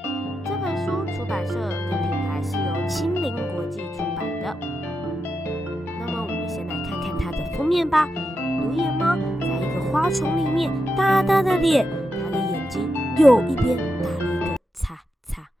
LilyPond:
<<
  \new Staff \with { instrumentName = "Clean electric guitar" } { \time 5/4 \key f \lydian \tempo 4 = 144 f''8 r8 g''8 e''8 r8 f''8 d''8 r8 c''8 g''8 | f''8 r8 g''8 e''8 r8 f''8 d''8 r8 c''8 g''8 | e''8 r8 f''8 d''8 r8 e''8 c''8 r8 a'8 f''8 | e''8 r8 f''8 d''8 r8 e''8 c''8 r8 a'8 f''8 |
e''8 r8 g''8 d''8 r8 e''8 c''8 r8 b'8 g''8 | e''8 r8 g''8 d''8 r8 e''8 c''8 r8 b'8 g''8 | f''8 r8 a''8 e''8 r8 f''8 d''8 r8 c''8 a''8 | }
  \new Staff \with { instrumentName = "Marimba" } { \time 5/4 \key f \lydian d'8 r8 d'8 f'8 e'8 r8 c''8 f'8 r4 | d'8 r8 d'8 f'8 e'8 r8 c''8 f'8 r4 | d'8 r8 d'8 f'8 e'8 r8 a'8 f'8 r4 | d'8 r8 d'8 f'8 e'8 r8 a'8 f'8 r4 |
c'8 d'8 r8 d'8 g'8 e'8 r8 c''8 g'8 r8 | c'8 d'8 r8 d'8 g'8 e'8 r8 c''8 g'8 r8 | c'8 d'8 r8 d'8 f'8 e'8 r8 c''8 f'8 r8 | }
  \new Staff \with { instrumentName = "Grand piano" } { \clef bass \time 5/4 \key f \lydian c'8 d8 c8 f8 d8 r8 d8 r8 f8 e8 | c'8 d8 c8 f8 d8 r8 d8 r8 f8 e8 | a8 d8 c8 f8 d8 r8 d8 r8 f8 e8 | a8 d8 c8 f8 d8 r8 d8 r8 f8 e8 |
c'8 d8 c8 g8 d8 b8 d8 e8 g8 e8 | c'8 d8 c8 g8 d8 b8 d8 e8 g8 e8 | c'8 d8 c8 f8 d8 a8 d8 e8 f8 e8 | }
  \new Staff \with { instrumentName = "Cello" } { \clef bass \time 5/4 \key f \lydian g,1~ g,4~ | g,1~ g,4 | f,1~ f,4~ | f,1~ f,4 |
c,1~ c,4~ | c,1~ c,4 | f,1~ f,4 | }
>>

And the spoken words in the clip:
这本书出版社跟品牌是由青林国际出版的。那么我们先来看看它的封面吧。独眼猫在一个花丛里面，大大的脸，它的眼睛右一边打了一个叉。